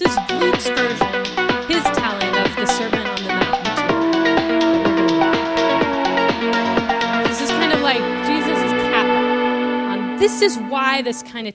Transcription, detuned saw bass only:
\new Staff \with { instrumentName = "Detuned saw bass" } { \clef bass \time 4/4 \key b \minor \tempo 4 = 125 r8 b,,16 b,,16 r8 b,,16 fis,,16 r8 b,,16 b,,16 r8 b,,16 b,,16 | r8 b,,16 b,,16 r8 b,,16 fis,,16 r8 b,,16 b,,16 r8 b,,16 b,,16 | r8 fis,,16 fis,,16 r8 fis,,16 fis,16 r8 fis,,16 fis,,16 r8 fis,,16 fis,,16 | r8 fis,,16 fis,,16 r8 fis,,16 fis,16 r8 fis,,16 fis,,16 r8 fis,,16 fis,,16 |
b,,2. r4 | r1 | }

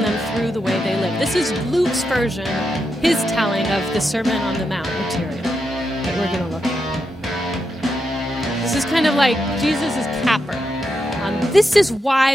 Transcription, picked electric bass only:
\new Staff \with { instrumentName = "Picked electric bass" } { \clef bass \time 4/4 \key d \phrygian \tempo 4 = 100 d,,8 d,,8 a,,4 d,8 d,,8 c,8 d,,8 | d,,8 d,,8 a,,4 d,8 d,,8 c,8 d,,8 | f,,8 f,,8 c,4 f,8 r8 ees,8 f,,8 | f,,8 f,,8 c,4 bes,,8 f,,8 g,,4 |
d,,4 d,,8 c,8 d,,8 e,,8 d,,8 d,,8 | }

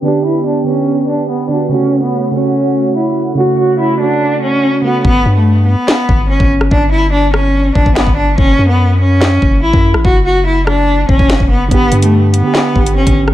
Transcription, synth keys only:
\new Staff \with { instrumentName = "Synth keys" } { \time 4/4 \key g \lydian \tempo 4 = 144 <d b g'>4~ <d b g'>16 r16 <d b g'>4.~ <d b g'>16 r16 <d b fis'>8 | <cis a fis'>4~ <cis a fis'>16 r16 <cis a fis'>4.~ <cis a fis'>16 r8. | <cis a fis'>4~ <cis a fis'>16 r16 <a fis'>4.~ <a fis'>16 r16 <cis a fis'>8 | r1 |
r1 | r1 | r1 | <d b g'>8. <d b g'>8. r16 <d b g'>8. <d b g'>4~ <d b g'>16 r16 | }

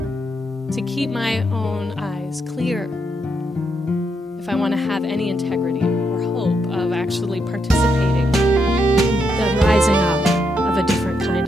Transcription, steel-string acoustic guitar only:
\new Staff \with { instrumentName = "Steel-string acoustic guitar" } { \clef bass \time 3/4 \key c \dorian \tempo 4 = 94 << { g'4. ees'4 bes'8 | r4. f'4. | r4. a'4 a'8 | <f d' f' a'>4. f'4 c''8 |
<g bes ees' bes'>4. bes4. | <f c' f' a'>4. c'4 f'8 | } \\ { c4 g4 g,4 | d4 f4 d8 ees8 | f4 c'4 c4 | bes,4 f4 bes,4 |
c4 g4 bes,8 c8 | d4 f4 a,4 | } >> }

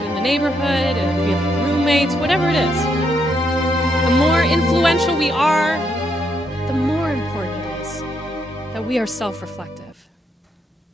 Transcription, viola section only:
\new Staff \with { instrumentName = "Viola section" } { \time 3/4 \key c \minor \tempo 4 = 55 f4 g8 b8 c'4~ | c'4 bes8 g8 aes8 c'8 | ees'2~ ees'8 r8 | }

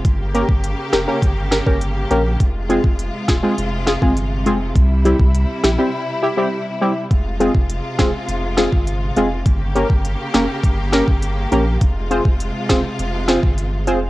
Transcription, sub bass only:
\new Staff \with { instrumentName = "Sub bass" } { \clef bass \time 4/4 \key f \minor \tempo 4 = 102 g,,8. g,,8 r16 f,,16 r16 g,,8. g,,8. bes,,8 | f,,8. f,,8 r16 e,,16 r16 f,,8. g,,8. f,,8 | c,8. c,8 r16 bes,,16 r2 r16 | f,,8. f,,8 r16 e,,16 r16 f,,8. g,,8. f,,8 |
g,,8. g,,8 r16 f,,16 r16 g,,8. g,,8. bes,,8 | f,,8. f,,8 r16 e,,16 r16 f,,8. g,,8. f,,8 | }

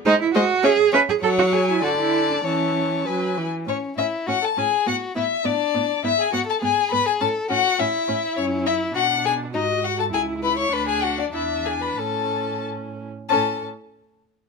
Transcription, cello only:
\new Staff \with { instrumentName = "Cello" } { \clef bass \time 2/4 \key a \major \tempo 4 = 101 dis'16 e'16 fis'8 gis'8 b'16 gis'16 | a'16 fis'16 gis'16 e'16 fis'16 e'8 d'16 | cis'4 r4 | a,8 a,8 a,8 a,8 |
a,8 a,8 a,8 a,8 | gis,8 gis,8 gis,8 gis,8 | a,8 a,8 a,8 a,8 | fis,4 b,4 |
gis,4 cis,4 | d,4 e,4 | a,4. r8 | a,8 r4. | }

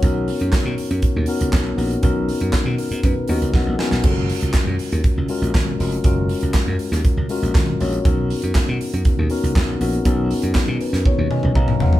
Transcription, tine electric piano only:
\new Staff \with { instrumentName = "Tine electric piano" } { \time 4/4 \key b \lydian \tempo 4 = 120 << { <gis' cis''>8 r2. r8 | r4. ais'8 b'8 dis''8 fis''8 gis''8 | r1 | r1 |
r1 | r4. b'8 cis''8 <dis'' gis''>8 <dis'' eis'' ais''>8 <cis'' eis'' fis''>8 | } \\ { <b cis' dis' fis' ais'>4. r4 <b cis' dis' fis' ais'>4 <b cis' dis' fis' ais'>8 | <b cis' dis' fis' ais'>4. r4 <b cis' dis' fis' ais'>4 <b cis' dis' fis' ais'>8 | <gis cis' eis' fis' a' ais'>4. r4 <gis cis' eis' fis' ais'>4 <gis cis' eis' fis' ais'>8 | <gis cis' eis' fis' ais'>4. r4 <gis cis' eis' fis' ais'>4 <gis cis' eis' fis' cis''>8 |
<b cis' dis' fis' ais'>4. r4 <b cis' dis' fis' ais'>4 <b cis' dis' fis' ais'>8 | <b cis' dis' fis' gis'>4. r2 r8 | } >> }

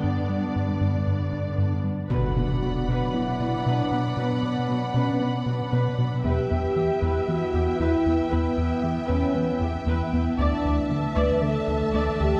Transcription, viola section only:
\new Staff \with { instrumentName = "Viola section" } { \time 4/4 \key b \minor \tempo 4 = 116 << { d'2.~ d'8 r8 | d''1~ | d''1 | e''1~ |
e''1 | e''1 | } \\ { b2.~ b8 r8 | b'8 b'8 fis'8 b'8 b'8 fis'8 b'8 b'8 | b'8 b'8 fis'8 b'8 b'8 fis'8 b'8 b'8 | b'8 b'8 g'8 b'8 b'8 g'8 b'8 b'8 |
b'8 b'8 g'8 b'8 b'8 g'8 b'8 b'8 | d''8 d''8 a'8 d''8 d''8 a'8 d''8 d''8 | } >> }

